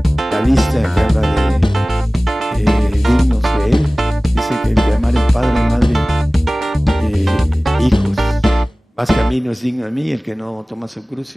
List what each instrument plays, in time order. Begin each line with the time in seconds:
0.05 fingered electric bass D2, muted clean electric guitar stroke, kick, closed hi-hat
0.18 clean electric guitar C4 F4 A4, closed hi-hat
0.31 clean electric guitar C4 F4 A4, closed hi-hat
0.44 fingered electric bass C2, closed hi-hat
0.57 fingered electric bass D2, clean electric guitar C4 F4 A4, kick, snare
0.71 muted clean electric guitar stroke, closed hi-hat
0.84 fingered electric bass F2, muted clean electric guitar stroke, open hi-hat
0.97 clean electric guitar C4 F4 A4, kick, closed hi-hat
1.09 fingered electric bass D2, muted clean electric guitar stroke, kick, closed hi-hat
1.23 clean electric guitar C4 F4 A4, closed hi-hat
1.36 fingered electric bass C2, clean electric guitar C4 F4 A4, closed hi-hat
1.50 muted clean electric guitar stroke, closed hi-hat
1.63 fingered electric bass G2, muted clean electric guitar stroke, kick, snare
1.75 clean electric guitar C4 F4 A4, closed hi-hat
1.88 fingered electric bass A1, clean electric guitar C4 F4 A4, open hi-hat
2.01 muted clean electric guitar stroke, closed hi-hat
2.14 fingered electric bass A#1, muted clean electric guitar stroke, kick, closed hi-hat
2.27 clean electric guitar D4 F4 A4, closed hi-hat
2.40 clean electric guitar D4 F4 A4, closed hi-hat
2.53 fingered electric bass A1, muted clean electric guitar stroke, closed hi-hat
2.67 fingered electric bass A#1, clean electric guitar D4 F4 A4, kick, snare
2.79 muted clean electric guitar stroke, closed hi-hat
2.92 fingered electric bass C2, muted clean electric guitar stroke, open hi-hat
3.05 clean electric guitar D4 F4 A#4, snare, closed hi-hat
3.19 fingered electric bass A#1, kick, closed hi-hat
3.31 muted clean electric guitar stroke, closed hi-hat
3.44 fingered electric bass A1, clean electric guitar D4 F4 A4, closed hi-hat
3.58 muted clean electric guitar stroke, closed hi-hat
3.72 fingered electric bass D2, kick, snare
3.84 muted clean electric guitar stroke, closed hi-hat
3.98 fingered electric bass A1, clean electric guitar D4 F4 A4, open hi-hat
4.11 muted clean electric guitar stroke, closed hi-hat
4.24 fingered electric bass A#1, muted clean electric guitar stroke, kick, closed hi-hat
4.37 clean electric guitar D4 F4 A4, closed hi-hat
4.50 clean electric guitar D4 F4 A4, closed hi-hat
4.64 fingered electric bass A1, muted clean electric guitar stroke, closed hi-hat
4.77 fingered electric bass A#1, clean electric guitar D4 F4 A4, kick, snare
4.90 muted clean electric guitar stroke, closed hi-hat
5.03 fingered electric bass C2, muted clean electric guitar stroke, open hi-hat
5.16 clean electric guitar D4 F4 A4, snare, closed hi-hat
5.29 fingered electric bass A#1, muted clean electric guitar stroke, kick, closed hi-hat
5.43 clean electric guitar D4 F4 A4, closed hi-hat
5.55 fingered electric bass A1, clean electric guitar D4 F4 A4, closed hi-hat
5.69 muted clean electric guitar stroke, closed hi-hat
5.81 fingered electric bass D2, muted clean electric guitar stroke, kick, snare
5.95 clean electric guitar D4 F4 A4, closed hi-hat
6.08 fingered electric bass D2, clean electric guitar D4 F4 A4, open hi-hat
6.20 muted clean electric guitar stroke, closed hi-hat
6.34 fingered electric bass D#2, muted clean electric guitar stroke, kick, closed hi-hat
6.47 clean electric guitar D4 G4 A#4, closed hi-hat
6.61 clean electric guitar D4 G4 A#4, closed hi-hat
6.74 fingered electric bass D2, muted clean electric guitar stroke, closed hi-hat
6.87 fingered electric bass D#2, clean electric guitar D4 G4 A#4, kick, snare
7.01 muted clean electric guitar stroke, closed hi-hat
7.13 fingered electric bass F2, muted clean electric guitar stroke, open hi-hat
7.27 clean electric guitar D4 G4 C5, snare, closed hi-hat
7.39 fingered electric bass D#2, kick, closed hi-hat
7.52 muted clean electric guitar stroke, closed hi-hat
7.66 fingered electric bass D2, clean electric guitar D4 G4 A#4, closed hi-hat
7.79 muted clean electric guitar stroke, closed hi-hat
7.92 fingered electric bass G2, kick, snare
8.05 muted clean electric guitar stroke, closed hi-hat
8.18 fingered electric bass A1, clean electric guitar D4 G4 A#4, open hi-hat
8.30 muted clean electric guitar stroke, closed hi-hat
8.44 fingered electric bass A#1, clean electric guitar D4 F4 A4, kick, snare, crash
9.09 fingered electric bass A#1, clean electric guitar D4 F4 A4, kick, snare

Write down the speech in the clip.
la lista que habla de eh, dignos de Él. Dice que el que amare padre, madre, eh, hijos, más que a mí no es digno de mí, el que no toma su cruz